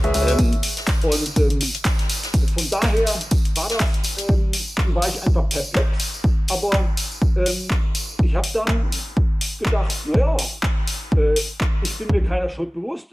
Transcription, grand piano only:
0, 0, Header, 1, 2, 480
1, 0, Start_track
1, 0, Key_signature, 4, "minor"
1, 0, Tempo, 487805
1, 381, Time_signature, 4, 2, 24, 8
1, 12768, End_track
2, 0, Start_track
2, 0, Title_t, "Grand piano"
2, 0, Program_c, 0, 0
2, 38, Note_on_c, 0, 68, 96
2, 38, Note_on_c, 0, 71, 85
2, 38, Note_on_c, 0, 73, 86
2, 38, Note_on_c, 0, 76, 107
2, 116, Note_off_c, 0, 68, 0
2, 116, Note_off_c, 0, 71, 0
2, 116, Note_off_c, 0, 73, 0
2, 116, Note_off_c, 0, 76, 0
2, 141, Note_on_c, 0, 68, 76
2, 141, Note_on_c, 0, 71, 68
2, 141, Note_on_c, 0, 73, 69
2, 141, Note_on_c, 0, 76, 84
2, 369, Note_off_c, 0, 68, 0
2, 369, Note_off_c, 0, 71, 0
2, 369, Note_off_c, 0, 73, 0
2, 369, Note_off_c, 0, 76, 0
2, 12768, End_track
0, 0, End_of_file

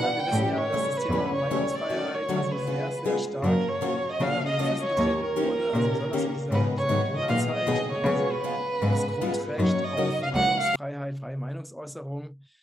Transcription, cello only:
0, 0, Header, 1, 2, 480
1, 0, Start_track
1, 0, Tempo, 385356
1, 417, Time_signature, 4, 2, 24, 8
1, 13399, End_track
2, 0, Start_track
2, 0, Title_t, "Cello"
2, 0, Program_c, 0, 42
2, 393, Note_on_c, 0, 45, 93
2, 493, Note_off_c, 0, 45, 0
2, 1361, Note_on_c, 0, 40, 81
2, 1460, Note_off_c, 0, 40, 0
2, 4268, Note_on_c, 0, 42, 97
2, 4367, Note_off_c, 0, 42, 0
2, 5234, Note_on_c, 0, 49, 81
2, 5334, Note_off_c, 0, 49, 0
2, 6193, Note_on_c, 0, 39, 91
2, 6293, Note_off_c, 0, 39, 0
2, 7143, Note_on_c, 0, 46, 93
2, 7243, Note_off_c, 0, 46, 0
2, 8106, Note_on_c, 0, 44, 88
2, 8205, Note_off_c, 0, 44, 0
2, 8579, Note_on_c, 0, 44, 80
2, 8679, Note_off_c, 0, 44, 0
2, 9074, Note_on_c, 0, 46, 91
2, 9173, Note_off_c, 0, 46, 0
2, 9553, Note_on_c, 0, 47, 70
2, 9653, Note_off_c, 0, 47, 0
2, 10014, Note_on_c, 0, 49, 100
2, 10114, Note_off_c, 0, 49, 0
2, 10983, Note_on_c, 0, 44, 89
2, 11083, Note_off_c, 0, 44, 0
2, 11938, Note_on_c, 0, 42, 90
2, 12038, Note_off_c, 0, 42, 0
2, 12886, Note_on_c, 0, 37, 86
2, 12986, Note_off_c, 0, 37, 0
2, 13399, End_track
0, 0, End_of_file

